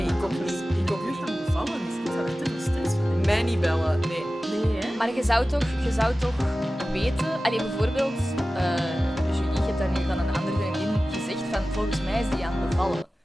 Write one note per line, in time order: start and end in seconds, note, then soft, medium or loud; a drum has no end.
0.00 0.11 C3 medium
0.00 0.11 G3 medium
0.00 0.10 F4 loud
0.07 2.01 F3 medium
0.07 2.02 C4 medium
0.07 kick loud
0.07 ride medium
0.12 2.03 G#4 loud
0.31 snare soft
0.48 0.72 C4 medium
0.48 ride medium
0.69 0.86 F2 medium
0.69 snare soft
0.88 1.25 C5 loud
0.88 snare loud
0.88 ride medium
1.27 1.63 D#4 medium
1.27 ride medium
1.48 kick medium
1.67 2.05 A#3 medium
1.67 ride medium
2.05 2.42 F3 medium
2.05 2.42 C4 medium
2.05 2.43 A#4 loud
2.05 ride medium
2.28 snare medium
2.46 2.83 C4 medium
2.46 snare loud
2.46 ride medium
2.66 kick medium
2.84 3.08 G#2 medium
2.84 3.20 F3 medium
2.84 3.20 C4 medium
2.84 3.21 G#4 medium
2.84 ride medium
3.06 3.81 F2 medium
3.23 5.95 F3 medium
3.23 5.97 C4 medium
3.23 kick loud
3.23 ride medium
3.28 5.98 G#4 medium
3.64 3.87 C4 medium
3.64 ride medium
3.85 4.02 F2 loud
4.04 4.41 C5 medium
4.04 snare loud
4.04 ride medium
4.43 4.79 D#4 loud
4.43 open hi-hat medium
4.64 kick medium
4.82 5.20 A#3 medium
4.82 ride medium
5.23 6.37 C2 medium
5.61 5.99 C4 medium
5.61 snare loud
5.61 ride medium
5.83 snare soft
6.01 snare loud
6.01 ride medium
6.22 snare medium
6.22 ride medium
6.39 8.32 C3 medium
6.39 8.34 G3 medium
6.39 13.03 D#4 medium
6.39 13.03 D#5 medium
6.39 kick loud
6.39 ride medium
6.39 darbuka tek soft
6.44 8.35 D#4 loud
6.62 snare soft
6.80 7.03 C4 medium
6.80 ride medium
6.80 darbuka tek medium
7.01 7.17 C2 loud
7.01 snare soft
7.01 darbuka tek soft
7.19 7.57 C5 medium
7.19 snare loud
7.19 ride medium
7.19 darbuka tek soft
7.59 7.95 D#4 medium
7.59 ride medium
7.59 darbuka tek medium
7.80 kick medium
7.80 darbuka tek soft
7.98 8.36 A#3 medium
7.98 ride medium
7.98 darbuka tek soft
8.18 darbuka dum medium
8.38 8.74 C3 medium
8.38 8.74 G3 medium
8.38 8.75 F4 loud
8.38 ride medium
8.38 darbuka tek medium
8.38 darbuka dum medium
8.58 snare medium
8.58 darbuka tek soft
8.58 darbuka dum medium
8.78 9.15 C4 loud
8.78 snare loud
8.78 ride medium
8.78 darbuka tek soft
8.98 kick medium
9.16 9.39 D#2 medium
9.16 9.51 C3 medium
9.16 9.52 G3 medium
9.16 9.53 D#4 medium
9.16 ride medium
9.16 darbuka tek medium
9.37 10.13 C2 loud
9.37 darbuka tek soft
9.55 12.27 C3 medium
9.55 12.28 G3 medium
9.55 kick loud
9.55 ride medium
9.55 darbuka tek medium
9.60 12.30 D#4 loud
9.96 10.19 C4 medium
9.96 ride medium
9.96 darbuka tek medium
10.17 10.33 C2 medium
10.17 darbuka tek soft
10.35 10.72 C5 medium
10.35 snare loud
10.35 ride medium
10.35 darbuka tek soft
10.55 darbuka dum medium
10.74 11.10 D#4 loud
10.74 open hi-hat medium
10.74 darbuka tek medium
10.95 kick medium
10.95 darbuka tek soft
11.14 11.51 A#3 medium
11.14 ride medium
11.14 darbuka tek soft
11.54 12.69 G1 medium
11.54 ride medium
11.54 darbuka tek medium
11.74 ride soft
11.74 darbuka tek soft
11.93 12.30 C4 medium
11.93 snare loud
11.93 ride medium
11.93 darbuka tek medium
12.15 snare soft
12.32 12.67 C3 medium
12.32 12.68 G3 medium
12.32 12.68 F4 loud
12.32 ride medium
12.32 darbuka tek medium
12.54 darbuka tek soft
12.70 13.03 F3 medium
12.70 13.03 C4 medium
12.70 kick loud
12.70 ride medium
12.70 darbuka tek soft
12.76 13.03 G#4 loud
12.93 snare soft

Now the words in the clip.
iemand ik ook niet. in Ik de ook buurt niet. aan het bevallen is. Ik zou daar te veel stress van hebben. Mij niet bellen, nee. Nee, hè? Maar je zou toch, je zou toch weten... Allee, bijvoorbeeld, eh, Julie, je hebt dat nu van een andere vriendin gezegd, van volgens mij is die aan het bevallen.